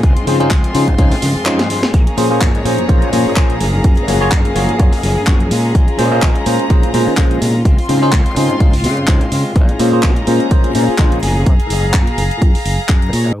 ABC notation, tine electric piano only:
X:1
M:4/4
L:1/16
Q:"Swing 16ths" 1/4=126
K:Bbm
V:1 name="Tine electric piano"
z2 [DEFAc] [DEFAc] z2 [DEFAc]2 [DEFAc] z3 [DEFAc] z3 | z2 [B,DFAc] [B,DFAc]2 z [B,DFAc]2 [B,DFAc]2 [B,DFAc]2 [B,DFAc]2 z2 | z2 [B,FGAd] [B,FGAd] z2 [B,FGAd]2 [B,FGAd] z3 [B,FGAd] z3 | z2 [B,DFAc] [B,DFAc]2 z [B,DFAc]2 [B,DFAc]2 [B,DFAc]2 [B,DFAc]2 z2 |
z2 [DEFAc] [DEFAc] z2 [DEFAc]2 [DEFAc] z3 [DEFAc] z3 | z2 [B,DFAc] [B,DFAc]2 z [B,DFAc]2 [B,DFAc]2 [B,DFAc]2 [B,DFAc]2 z2 | z16 |]